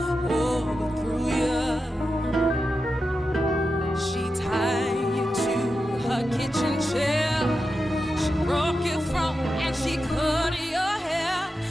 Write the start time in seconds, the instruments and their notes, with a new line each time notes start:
Already playing: tonewheel organ C2 F4
0.29 hollow-body jazz guitar F3 C4 D#4 A4, tonewheel organ D#4
0.45 tonewheel organ A1
0.97 tonewheel organ G1
1.31 hollow-body jazz guitar F3 C4 D#4 A4
1.47 tonewheel organ F1
1.97 tonewheel organ A1 D#4
2.33 hollow-body jazz guitar G3 A#3 E4, tonewheel organ F4
2.48 tonewheel organ C2 G4
2.84 tonewheel organ A#4
3.00 tonewheel organ D2 F#4
3.34 hollow-body jazz guitar G3 A#3 E4, tonewheel organ G4
3.51 tonewheel organ E2
4.00 tonewheel organ F2
4.51 tonewheel organ G2, hollow-body jazz guitar G3 A#3 E4
4.86 tonewheel organ G2
5.03 tonewheel organ A2
5.37 tonewheel organ A2, hollow-body jazz guitar G3 A#3 E4
5.54 tonewheel organ A#2
6.04 tonewheel organ C3 A#3
6.39 tonewheel organ C4
6.54 tonewheel organ G2 D#4, hollow-body jazz guitar F3 B3 D4
6.89 tonewheel organ F4
7.06 tonewheel organ A2 D4
7.41 hollow-body jazz guitar F3 B3, tonewheel organ D#4
7.57 tonewheel organ G2
7.90 tonewheel organ D#4
8.08 tonewheel organ E2
8.42 tonewheel organ F4
8.58 tonewheel organ F2
8.93 tonewheel organ D#4
9.09 tonewheel organ D#2 C4
9.44 hollow-body jazz guitar D#3 A3 C4
9.60 tonewheel organ C2
10.10 tonewheel organ A#1 D#4
10.44 tonewheel organ F4